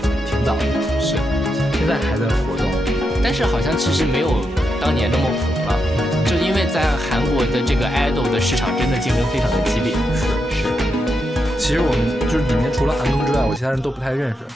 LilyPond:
<<
  \new Staff \with { instrumentName = "Synth arpeggio sound" } { \time 4/4 \key gis \minor \tempo 4 = 106 gis'''16 cis'''16 gis''16 e''16 gis'16 r8 e16 gis'''16 r16 gis''16 e''16 gis'16 r16 gis16 r16 | fis'''16 ais''16 fis''16 cis''16 fis'16 r8 cis16 fis'''16 r16 fis''16 cis''16 fis'16 r16 fis16 r16 | fis'''16 ais''16 fis''16 dis''16 fis'16 r8 dis16 fis'''16 r16 fis''16 dis''16 fis'16 r16 fis16 r16 | fis'''16 ais''16 fis''16 cis''16 fis'16 r8 cis16 fis'''16 r16 fis''16 cis''16 fis'16 r16 fis16 r16 |
gis'''16 b''16 ais''16 dis''16 gis'16 b16 ais16 dis16 gis'''16 b''16 ais''16 r16 gis'16 b16 ais16 dis16 | gis'''16 b''16 ais''16 dis''16 gis'16 b16 ais16 dis16 gis'''16 b''16 ais''16 r16 gis'16 b16 ais16 dis16 | }
  \new Staff \with { instrumentName = "Lead electric guitar" } { \time 4/4 \key gis \minor cis''4 dis''4 cis''8 cis''8 ais'8 b'8 | cis''8 ais'2. r8 | cis''4 dis''4 cis''8 cis''8 dis''8 cis''8 | ais'8 ais'2~ ais'8 fis''4 |
dis''4 b'8 b'8 b'4 ais'8 b'8~ | b'2. gis''4 | }
  \new Staff \with { instrumentName = "Synth pluck" } { \time 4/4 \key gis \minor <gis cis' e' gis'>16 r16 <gis cis' e' gis'>8 r16 <gis cis' e' gis'>8 r16 <gis cis' e' gis'>16 r16 <gis cis' e' gis'>8 r16 <gis cis' e' gis'>8 r16 | <ais cis' fis' ais'>16 r16 <ais cis' fis' ais'>8 r16 <ais cis' fis' ais'>8 r16 <ais cis' fis' ais'>16 r16 <ais cis' fis' ais'>8 r16 <ais cis' fis' ais'>8 r16 | <ais dis' fis' ais'>16 r16 <ais dis' fis' ais'>8 r16 <ais dis' fis' gis'>8 r16 <ais dis' fis' ais'>16 r16 <ais dis' fis' ais'>8 r16 <ais dis' fis' ais'>8 r16 | <ais cis' fis' ais'>16 r16 <ais cis' fis' ais'>8 r16 <ais cis' fis' ais'>8 r16 <ais cis' fis' gis'>16 r16 <ais cis' fis' ais'>8 r16 <ais cis' fis' ais'>8 r16 |
<b dis' gis' ais'>8 r16 <b dis' gis' ais'>8 r16 <b dis' gis' ais'>16 r16 <b dis' gis' ais'>8 r16 <b dis' gis' ais'>16 r16 <b dis' gis' b'>8 r16 | <b dis' gis' ais'>8 r16 <b dis' gis' ais'>8 r16 <b dis' gis' ais'>16 r16 <b dis' gis' ais'>8 r16 <b dis' gis' ais'>16 r16 <b dis' gis' ais'>8 r16 | }
  \new Staff \with { instrumentName = "String machine" } { \time 4/4 \key gis \minor <cis cis' e' gis'>1 | <ais fis'>1 | <dis dis' ais'>1 | <ais cis'>1 |
r1 | r1 | }
  \new Staff \with { instrumentName = "Analog synth bass" } { \clef bass \time 4/4 \key gis \minor cis,16 r16 cis,16 cis,16 cis,16 r16 cis,16 r8 cis,16 r16 cis16 cis,16 r16 cis,16 r16 | fis,,16 r16 fis,,16 fis,,16 fis,,16 r16 fis,,16 r8 fis,,16 r16 fis,16 fis,,16 r16 fis,,16 r16 | dis,16 r16 dis,16 dis,16 dis,16 r16 dis,16 r8 dis,16 r16 dis16 dis,16 r16 dis,16 r16 | fis,,16 r16 fis,,16 fis,,16 fis,,16 r16 fis,,16 r8 fis,,16 r16 fis,16 fis,,16 r16 fis,,16 r16 |
gis,,16 r16 gis,,16 gis,,16 gis,,16 r16 gis,,16 gis,,16 gis,,16 r16 gis,,16 r16 gis,,16 r16 gis,,16 r16 | gis,,16 r16 gis,,16 gis,,16 gis,,16 r16 gis,,16 gis,,16 gis,,16 r16 gis,,16 r16 gis,,16 r16 gis,,16 r16 | }
  \new DrumStaff \with { instrumentName = "Drums" } \drummode { \time 4/4 <hh bd>8 hh16 hh16 <hc hh sn>8 hh16 hh16 <hh bd>8 hh16 hh16 <hc hh sn>8 hh16 hh16 | <hh bd>8 hh16 hh16 <hc hh sn>8 <hh bd>16 hh16 <hh bd>8 hh16 hh16 <hc hh sn>8 <hh bd>16 hh16 | <hh bd>8 hh16 hh16 <hc hh sn>8 hh16 hh16 <hh bd>8 hh16 hh16 <hc hh sn>8 hh16 hh16 | <hh bd>8 hh16 hh16 <hc hh sn>8 <hh bd>16 hh16 <hh bd>8 hh16 hh16 <hc hh>16 hc16 <hc hho>16 <hc hh>16 |
<cymc hh bd>8 hh8 <hc hh sn>8 hh8 <hh bd>8 hh8 <hc hh sn>8 hh8 | <hh bd>8 hh8 <hc hh sn>8 hh8 hh8 <hh bd>8 <hc hh sn>8 hh8 | }
>>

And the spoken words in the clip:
挺早的，是，现在还在活动。但是好像其实没有当年那么红了，嗯，就因为在韩国的这个 idol 的市场真的竞争非常的激烈。是是，其实我们就是里面除了韩庚之外，我其他人都不太认识。